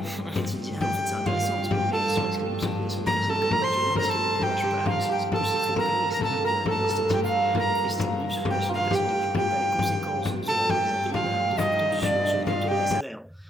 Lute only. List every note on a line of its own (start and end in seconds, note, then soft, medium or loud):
0.82 1.28 G4 medium
1.27 1.73 F4 medium
1.71 1.92 G4 medium
1.93 2.14 A4 medium
2.15 2.37 A4 medium
3.06 3.29 A#4 medium
3.30 3.34 A4 medium
3.36 3.40 A4 medium
3.42 3.52 A4 medium
3.53 3.62 A#4 medium
3.62 3.96 C5 medium
3.97 4.07 A#4 medium
4.08 4.39 A4 medium
4.42 4.62 G4 medium
4.64 4.87 G4 medium
4.87 5.10 F4 medium
5.09 5.32 G4 medium
5.33 5.55 A4 medium
5.56 5.78 A4 medium
5.78 6.09 A#4 medium
6.11 6.22 A#4 medium
6.22 6.44 A4 medium
6.44 6.67 A#4 medium
6.67 6.88 A4 medium
6.90 7.12 A4 medium
7.13 7.24 G4 medium
7.24 7.58 F4 medium
7.57 7.88 A#4 medium
8.46 8.69 G4 medium
8.69 8.74 F4 medium
8.75 8.79 F4 medium
8.80 8.91 F4 medium
8.91 9.33 G4 medium
9.37 10.22 G4 medium
10.49 10.70 A4 medium
10.71 11.16 G4 medium
11.16 11.60 F4 medium
11.60 11.74 D#4 medium
11.76 11.89 D#4 medium
11.90 12.03 D#4 medium
12.04 12.50 D4 medium
12.50 12.72 F4 medium
12.71 12.93 G4 medium
12.94 13.01 G4 medium